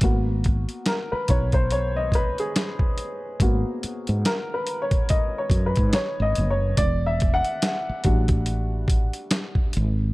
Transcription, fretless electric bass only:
0.03 0.65 G#1 medium
1.13 muted fretless electric bass stroke soft
1.30 2.34 B1 medium
3.41 3.63 G#1 loud
3.84 muted fretless electric bass stroke soft
4.09 4.24 G#2 medium
5.51 5.73 F#2 medium
5.79 5.93 G#2 medium
6.20 6.35 G#1 medium
6.38 6.75 F#1 medium
6.78 7.41 E1 loud
7.89 muted fretless electric bass stroke soft
8.06 9.10 A1 medium
9.77 10.14 G#1 medium

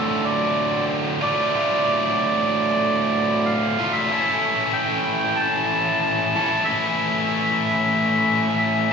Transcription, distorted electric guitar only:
0.00 1.19 D2 loud
0.00 1.19 A2 medium
0.00 1.19 D3 medium
0.00 1.21 A3 loud
0.00 1.20 F4 loud
1.21 1.51 D2 medium
1.21 1.52 A2 medium
1.21 1.52 D3 medium
1.21 1.54 A3 medium
1.21 1.51 F4 medium
1.52 3.76 D2 medium
1.52 3.76 A2 loud
1.52 3.77 D3 loud
1.52 3.79 A3 medium
1.52 3.77 F4 loud
3.79 4.10 D2 medium
3.79 4.10 A2 medium
3.79 4.09 D3 medium
3.79 4.12 A3 medium
3.79 4.09 F4 medium
4.11 6.34 A2 medium
4.11 6.34 E3 medium
4.11 6.37 A3 medium
4.11 6.35 C#4 loud
4.11 6.35 E4 loud
4.11 6.36 A4 loud
6.36 6.67 A2 medium
6.36 6.67 E3 medium
6.36 6.69 A3 medium
6.36 6.66 C#4 medium
6.36 6.66 E4 medium
6.36 6.71 A4 medium
6.69 8.91 A2 medium
6.69 8.91 E3 medium
6.69 8.92 A3 medium
6.69 8.91 C#4 loud
6.69 8.91 E4 loud
6.69 8.91 A4 loud

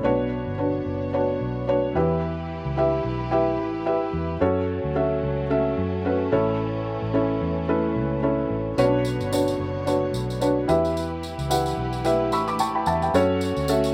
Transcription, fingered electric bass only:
0.04 0.44 B1 medium
0.46 0.83 G1 medium
0.86 1.37 F#1 medium
1.41 1.92 B1 medium
1.95 2.61 E2 medium
2.65 3.02 C#2 medium
3.04 3.59 B1 medium
3.59 4.10 A1 medium
4.13 4.39 E2 medium
4.41 4.81 F#2 medium
4.84 5.20 D2 medium
5.23 5.74 C#2 medium
5.78 6.28 F#2 medium
6.32 6.98 A1 medium
7.02 7.39 A1 medium
7.41 7.98 E2 medium
7.96 8.47 C#2 medium
8.50 8.76 A1 medium
8.78 9.17 B1 loud
9.20 9.57 G1 medium
9.59 10.10 F#1 medium
10.13 10.65 B1 medium
10.69 11.35 E2 loud
11.38 11.75 C#2 medium
11.77 12.32 B1 medium
12.32 12.83 A1 medium
12.87 13.12 E2 medium
13.14 13.54 F#2 loud
13.57 13.93 D2 medium

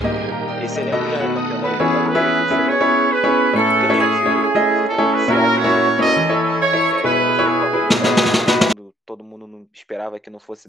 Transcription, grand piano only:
0.04 0.71 A#2 medium
0.04 0.23 A#3 medium
0.04 0.23 D#4 medium
0.04 0.23 G4 medium
0.04 0.23 D#5 medium
0.32 0.48 F5 soft
0.32 0.48 A#5 medium
0.48 0.75 D5 soft
0.48 0.74 G5 medium
0.76 1.18 A#4 soft
0.76 0.91 D#5 medium
0.92 1.59 B2 medium
0.92 1.11 B3 medium
0.92 1.11 F#4 medium
0.92 1.11 A4 medium
0.92 1.11 D#5 medium
1.20 1.31 B3 medium
1.20 1.31 F#4 medium
1.20 1.31 A4 medium
1.20 1.31 F#5 medium
1.37 1.63 A5 soft
1.37 1.62 D#6 medium
1.64 2.05 F#5 soft
1.64 2.05 B5 soft
1.80 2.47 E3 medium
1.80 2.07 B3 medium
1.80 2.07 C#4 medium
1.80 2.07 E4 medium
1.80 2.07 G#4 medium
1.80 2.07 C#5 medium
2.15 2.37 B3 medium
2.15 2.37 C#4 medium
2.15 2.37 E4 medium
2.15 2.37 G#4 medium
2.15 2.37 E5 medium
2.50 2.67 B3 medium
2.50 2.67 C#4 medium
2.50 2.67 E4 medium
2.50 2.67 G#4 medium
2.50 2.67 E5 medium
2.80 3.08 B3 medium
2.80 3.08 C#4 medium
2.80 3.08 E4 medium
2.80 3.08 G#4 medium
2.80 3.08 C#5 medium
3.24 3.46 B3 medium
3.24 3.46 C#4 medium
3.24 3.46 E4 medium
3.24 3.46 G#4 medium
3.24 3.46 C#5 medium
3.53 4.21 A2 medium
3.53 3.81 A3 medium
3.53 3.81 C#4 medium
3.53 3.81 E4 medium
3.53 3.81 G#4 medium
3.53 3.81 C#5 medium
3.89 4.12 A3 medium
3.89 4.12 C#4 medium
3.89 4.12 E4 medium
3.89 4.12 G#4 medium
3.89 4.12 C#5 medium
4.25 4.42 A3 medium
4.25 4.42 C#4 medium
4.25 4.42 E4 medium
4.25 4.42 G#4 medium
4.25 4.42 C#5 medium
4.55 4.82 A3 medium
4.55 4.82 C#4 medium
4.55 4.83 E4 medium
4.55 4.82 G#4 medium
4.55 4.83 D#5 medium
4.98 5.21 A3 medium
4.98 5.21 C#4 medium
4.98 5.20 E4 medium
4.98 5.21 G#4 medium
4.98 5.21 C#5 medium
5.28 5.95 A#2 medium
5.28 5.56 A#3 medium
5.28 5.56 C#4 medium
5.28 5.56 E4 medium
5.28 5.56 F#4 medium
5.28 5.56 C#5 medium
5.64 5.86 A#3 medium
5.64 5.86 C#4 medium
5.64 5.86 E4 medium
5.64 5.86 F#4 medium
5.64 5.86 C#5 medium
5.99 6.16 A#3 medium
5.99 6.16 C#4 medium
5.99 6.16 E4 medium
5.99 6.16 F#4 medium
5.99 6.16 C#5 medium
6.16 6.83 E3 medium
6.29 6.57 E4 medium
6.29 6.57 A4 medium
6.29 6.57 C#5 medium
6.73 6.95 E4 medium
6.73 6.95 A4 medium
6.73 6.95 C#5 medium
7.04 7.71 B2 medium
7.04 7.31 E4 medium
7.04 7.31 G#4 medium
7.04 7.31 B4 medium
7.39 7.61 E4 medium
7.39 7.61 G#4 medium
7.39 7.61 C#5 medium
7.73 7.90 E4 medium
7.73 7.90 G#4 medium
7.73 7.90 B4 medium
7.89 8.57 B2 medium
8.03 8.31 D#4 medium
8.03 8.32 F#4 medium
8.03 8.32 B4 medium
8.47 8.70 D#4 medium
8.47 8.70 F#4 medium
8.47 8.70 B4 medium

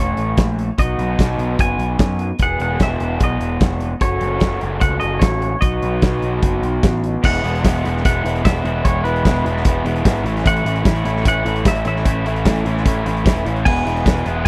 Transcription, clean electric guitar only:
0.00 0.36 C#5 medium
0.79 1.60 D#5 medium
1.61 2.42 G#5 loud
2.43 2.60 F#5 loud
2.62 2.82 F#5 medium
2.83 3.19 E5 medium
3.24 3.60 D#5 medium
4.02 4.58 C#5 medium
4.81 4.99 F#5 loud
5.00 5.22 D#5 medium
5.19 5.63 C#5 medium
5.61 6.79 D#5 medium
7.25 8.01 F#5 loud
8.06 8.42 F#5 loud
8.45 8.86 E5 medium
8.85 9.04 C#5 medium
9.04 9.61 B4 medium
10.47 11.27 F#5 loud
11.28 11.67 F#5 loud
11.68 11.86 E5 loud
11.88 12.63 E5 medium
13.65 14.42 G#5 loud

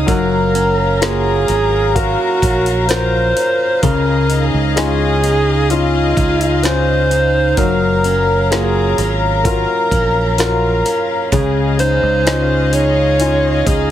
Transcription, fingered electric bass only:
0.08 1.44 F#1 loud
1.49 2.15 G#1 medium
2.42 3.32 A#1 medium
3.83 4.49 C#2 loud
4.54 6.14 C#2 medium
6.17 7.54 C#2 medium
7.57 8.94 F#1 loud
8.98 9.64 G#1 medium
9.92 10.81 A#1 medium
11.32 11.99 C#2 loud
12.03 13.63 C#2 medium
13.67 13.91 C#2 medium

